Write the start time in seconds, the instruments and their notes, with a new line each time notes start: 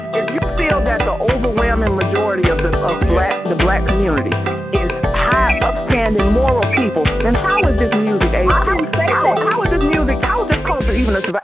Already playing: analog synth pad C3 E3 G3 A3 G4, soft synth lead E5
0.13 fm electric piano B3 C4 E4 G4, soft synth lead E5, high agogo, shaker
0.28 finger snap, cross-stick, shaker
0.41 808-style bass E1, analog synth pad E3 B3 D4 G4, fm electric piano B3 D4 E4 G4, clean electric guitar B4, soft synth lead D5, kick, shaker
0.58 high agogo
0.70 808-style bass B1, clean electric guitar G4, finger snap, kick, cross-stick, shaker
0.85 fm electric piano B3 D4 E4 G4, shaker
1.00 clean electric guitar B4, finger snap, kick, cross-stick, high agogo, low woodblock, shaker
1.28 808-style bass G1, fm electric piano B3 D4 E4 G4, clean electric guitar B4, kick, clap, shaker
1.44 clean electric guitar D5, shaker
1.57 808-style bass C2, analog synth pad E3 G3 A3 C4, fm electric piano A3 D4 E4 G4, clean electric guitar D5, kick, high agogo, shaker
1.86 clean electric guitar C5, mid tom, shaker
2.01 fm electric piano A3 D4 E4 G4, finger snap, cross-stick, mid tom, shaker
2.15 clean electric guitar G4, soft synth lead C5, high agogo, low woodblock, shaker
2.44 808-style bass G1, analog synth pad D3 B3, fm electric piano A3 B3 D4 G4, soft synth lead B4, kick, clap, high agogo, shaker
2.59 finger snap, cross-stick, shaker
2.72 fm electric piano A3 B3 D4 G4, clean electric guitar A4, soft synth lead B4, kick, shaker
2.89 high agogo
3.01 808-style bass D2, clean electric guitar G4, soft synth lead D5, kick, open hi-hat, shaker
3.16 fm electric piano A3 B3 D4 G4, shaker
3.31 clean electric guitar B4, finger snap, cross-stick, high agogo, low woodblock, shaker
3.45 fm electric piano A3 B3 D4 G4
3.58 808-style bass A1, analog synth pad C3 E3, fm electric piano B3 C4 E4 G4, clean electric guitar A4, finger snap, cross-stick, clap, shaker
3.74 shaker
3.88 fm electric piano B3 C4 E4 G4, clean electric guitar D5, kick, high agogo, shaker
4.17 clean electric guitar C5, mid tom, shaker
4.32 fm electric piano B3 C4 E4 G4, finger snap, cross-stick, mid tom, shaker
4.46 clean electric guitar G4, soft synth lead C5, high agogo, low woodblock, shaker
4.74 fm electric piano B3 C4 E4 G4, soft synth lead C5, kick, high agogo, shaker
4.90 finger snap, cross-stick, shaker
5.03 808-style bass E1, analog synth pad E3 B3 D4, fm electric piano B3 D4 E4 G4, clean electric guitar A4, soft synth lead D5, kick, shaker
5.19 high agogo
5.31 808-style bass B1, clean electric guitar G4, soft synth lead E5, finger snap, kick, cross-stick, open hi-hat, shaker
5.47 fm electric piano B3 D4 E4 G4, shaker
5.61 clean electric guitar B4, finger snap, kick, cross-stick, high agogo, low woodblock, shaker
5.76 fm electric piano B3 D4 E4 G4
5.89 808-style bass G1, clean electric guitar A4, kick, clap, shaker
6.05 clean electric guitar B4, shaker
6.19 808-style bass C2, analog synth pad G3 A3 C4, fm electric piano A3 D4 E4 G4, clean electric guitar D5, kick, high agogo, shaker
6.47 clean electric guitar C5, mid tom, shaker
6.62 fm electric piano A3 D4 E4 G4, finger snap, cross-stick, mid tom, shaker
6.77 clean electric guitar G4, soft synth lead C5, high agogo, low woodblock, shaker
7.05 808-style bass G1, analog synth pad D3 A3 B3 G4, fm electric piano A3 B3 D4 G4, soft synth lead B4, kick, clap, high agogo, shaker
7.20 finger snap, cross-stick, shaker
7.33 fm electric piano A3 B3 D4 G4, clean electric guitar A4, soft synth lead B4, kick, shaker
7.50 high agogo
7.63 808-style bass D2, clean electric guitar G4, soft synth lead D5, kick, open hi-hat, shaker
7.77 fm electric piano A3 B3 D4 G4, shaker
7.92 clean electric guitar B4, finger snap, cross-stick, high agogo, low woodblock, shaker
8.07 fm electric piano A3 B3 D4 G4
8.20 808-style bass A1, analog synth pad C3 E3 G3, fm electric piano B3 C4 E4 G4, clean electric guitar A4, finger snap, cross-stick, clap, shaker
8.36 shaker
8.49 fm electric piano B3 C4 E4 G4, clean electric guitar D5, kick, high agogo, shaker
8.78 clean electric guitar C5, shaker
8.93 fm electric piano B3 C4 E4 G4, finger snap, cross-stick, mid tom, shaker
9.08 clean electric guitar G4, soft synth lead C5, high agogo, low woodblock, shaker
9.36 fm electric piano B3 C4 E4 G4, soft synth lead A4, high agogo, shaker
9.51 finger snap, cross-stick, shaker
9.64 808-style bass E1, analog synth pad G3 B3 D4, fm electric piano B3 D4 E4 G4, soft synth lead G4, clean electric guitar A4, kick, shaker
9.81 high agogo
9.93 808-style bass B1, clean electric guitar G4, finger snap, kick, cross-stick, shaker
10.08 fm electric piano B3 D4 E4 G4, shaker
10.23 clean electric guitar B4, soft synth lead B4, finger snap, kick, cross-stick, high agogo, low woodblock, shaker
10.37 fm electric piano B3 D4 E4 G4
10.51 808-style bass G1, clean electric guitar A4, soft synth lead C5, kick, clap, shaker
10.67 clean electric guitar B4, shaker
10.81 808-style bass C2, kick, crash, downlifter, shaker
11.09 soft synth lead C5, shaker
11.24 finger snap, cross-stick, shaker